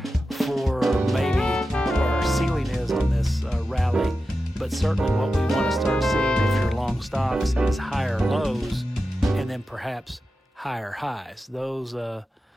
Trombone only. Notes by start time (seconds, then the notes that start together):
1.19 D3
1.35 F#3
1.71 D3
1.88 D3
5.34 D#3
5.50 G3
5.86 D#3
6.00 A3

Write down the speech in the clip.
for maybe where our ceiling is on this uh, rally. But certainly what we want to start seeing if you're long stocks is higher lows and then perhaps higher highs. Those uh,